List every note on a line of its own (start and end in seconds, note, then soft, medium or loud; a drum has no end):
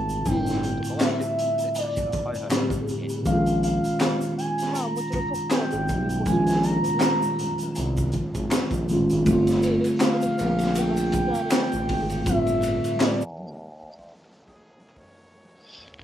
0.00 0.23 G#1 medium
0.00 0.22 D3 soft
0.00 0.23 G3 soft
0.00 0.21 A3 medium
0.00 0.24 C4 medium
0.00 0.25 F4 medium
0.00 0.28 A5 loud
0.09 closed hi-hat soft
0.09 shaker soft
0.22 2.45 A2 medium
0.22 2.46 D3 medium
0.22 1.03 G5 loud
0.22 kick loud
0.22 closed hi-hat medium
0.22 shaker medium
0.27 0.79 G1 loud
0.27 2.47 G3 medium
0.27 2.49 C4 medium
0.32 2.50 E4 medium
0.46 snare soft
0.46 closed hi-hat soft
0.46 shaker soft
0.63 closed hi-hat medium
0.84 0.92 G1 soft
0.84 closed hi-hat soft
0.84 shaker soft
1.00 1.76 E5 loud
1.00 finger snap medium
1.00 snare loud
1.00 clap medium
1.00 closed hi-hat medium
1.00 shaker medium
1.21 closed hi-hat soft
1.21 shaker soft
1.39 closed hi-hat medium
1.58 closed hi-hat soft
1.58 shaker soft
1.75 2.48 D5 medium
1.75 closed hi-hat medium
1.75 shaker medium
1.96 kick medium
1.96 closed hi-hat soft
1.96 shaker medium
2.12 kick medium
2.12 closed hi-hat medium
2.34 closed hi-hat soft
2.34 shaker soft
2.50 3.25 A2 soft
2.50 3.26 D3 soft
2.50 3.27 G3 soft
2.50 3.27 C4 soft
2.50 finger snap medium
2.50 snare loud
2.50 clap medium
2.50 closed hi-hat medium
2.50 shaker medium
2.55 3.28 G4 medium
2.70 kick medium
2.70 closed hi-hat soft
2.70 shaker soft
2.88 closed hi-hat medium
2.88 shaker soft
3.09 closed hi-hat soft
3.09 shaker soft
3.22 6.20 A#2 medium
3.22 6.21 D#3 medium
3.22 3.61 F5 loud
3.22 kick loud
3.22 closed hi-hat medium
3.22 shaker medium
3.27 3.79 A#1 medium
3.27 6.23 G#3 medium
3.27 6.24 C#4 medium
3.32 6.25 F4 medium
3.46 closed hi-hat soft
3.46 shaker soft
3.63 4.34 F5 loud
3.63 closed hi-hat medium
3.84 3.92 G#1 soft
3.84 closed hi-hat soft
3.84 shaker soft
4.00 finger snap medium
4.00 snare loud
4.00 clap medium
4.00 closed hi-hat medium
4.00 shaker soft
4.21 closed hi-hat soft
4.21 shaker soft
4.38 4.73 G#5 loud
4.38 closed hi-hat medium
4.58 snare soft
4.58 closed hi-hat medium
4.58 shaker soft
4.71 4.77 A5 medium
4.71 closed hi-hat medium
4.71 shaker medium
4.76 5.50 A#5 loud
4.96 closed hi-hat soft
4.96 shaker medium
5.12 kick medium
5.12 closed hi-hat medium
5.34 closed hi-hat soft
5.34 shaker soft
5.51 6.28 G5 loud
5.51 finger snap medium
5.51 snare loud
5.51 clap medium
5.51 closed hi-hat medium
5.51 shaker medium
5.71 5.92 G#1 medium
5.71 closed hi-hat soft
5.71 shaker soft
5.88 6.23 B1 medium
5.88 kick medium
5.88 closed hi-hat medium
5.88 shaker soft
6.09 closed hi-hat soft
6.09 shaker soft
6.22 8.83 A#2 medium
6.22 8.84 D#3 medium
6.22 6.65 G#5 loud
6.22 kick loud
6.22 closed hi-hat medium
6.22 shaker medium
6.27 6.79 A#1 loud
6.27 8.85 G#3 medium
6.27 8.86 C#4 medium
6.32 8.87 F4 medium
6.47 snare soft
6.47 closed hi-hat soft
6.47 shaker soft
6.63 8.14 A#5 loud
6.63 closed hi-hat medium
6.84 6.92 C2 soft
6.84 closed hi-hat soft
6.84 shaker soft
7.00 finger snap medium
7.00 snare loud
7.00 clap medium
7.00 closed hi-hat medium
7.00 shaker medium
7.22 closed hi-hat soft
7.22 shaker soft
7.39 closed hi-hat medium
7.58 closed hi-hat soft
7.58 shaker soft
7.75 8.11 C2 loud
7.75 closed hi-hat medium
7.75 shaker medium
7.97 kick medium
7.97 closed hi-hat soft
7.97 shaker medium
8.12 8.23 G#1 soft
8.12 kick medium
8.12 closed hi-hat medium
8.34 8.50 G#1 medium
8.34 kick medium
8.34 closed hi-hat soft
8.34 shaker soft
8.51 finger snap medium
8.51 snare loud
8.51 clap medium
8.51 closed hi-hat medium
8.51 shaker medium
8.71 8.87 A#1 medium
8.71 kick medium
8.71 closed hi-hat soft
8.71 shaker soft
8.88 9.09 A1 medium
8.88 9.26 A#2 medium
8.88 9.26 D#3 medium
8.88 9.27 G#3 medium
8.88 9.28 C#4 medium
8.88 closed hi-hat medium
8.88 shaker soft
8.93 9.28 F4 medium
9.09 9.26 G#1 loud
9.09 closed hi-hat soft
9.09 shaker soft
9.23 12.22 D3 medium
9.23 12.21 A3 medium
9.23 kick loud
9.23 ride medium
9.23 shaker medium
9.27 9.79 G1 loud
9.27 12.23 G3 medium
9.27 12.24 C4 medium
9.33 12.25 F4 medium
9.47 snare soft
9.47 ride soft
9.47 shaker medium
9.62 ride medium
9.62 shaker medium
9.84 ride soft
9.84 shaker medium
10.00 10.79 F5 loud
10.00 finger snap medium
10.00 snare loud
10.00 clap loud
10.00 ride medium
10.00 shaker medium
10.21 10.30 A#1 soft
10.21 ride soft
10.21 shaker soft
10.39 11.31 A#1 loud
10.39 ride medium
10.39 shaker soft
10.59 snare soft
10.59 ride soft
10.59 shaker medium
10.75 12.30 G5 loud
10.75 ride medium
10.75 shaker medium
10.97 ride soft
10.97 shaker medium
11.12 kick loud
11.12 ride medium
11.12 shaker medium
11.34 ride soft
11.34 shaker medium
11.51 finger snap medium
11.51 snare loud
11.51 clap loud
11.51 ride medium
11.51 shaker medium
11.72 11.88 A1 medium
11.72 ride soft
11.72 shaker soft
11.89 12.23 G#1 loud
11.89 kick medium
11.89 open hi-hat soft
11.89 ride medium
12.09 ride soft
12.09 shaker soft
12.23 12.79 G1 loud
12.23 13.26 A2 medium
12.23 13.26 D3 medium
12.23 kick loud
12.23 hi-hat pedal medium
12.23 ride medium
12.23 shaker medium
12.28 13.26 G3 medium
12.28 13.26 C4 medium
12.28 13.05 E5 loud
12.33 13.26 F4 medium
12.47 ride soft
12.47 shaker medium
12.62 ride medium
12.62 shaker medium
12.84 ride soft
12.84 shaker medium
13.00 13.26 D5 medium
13.00 finger snap medium
13.00 snare loud
13.00 clap medium
13.00 ride medium
13.00 shaker medium
13.21 ride soft
13.21 shaker soft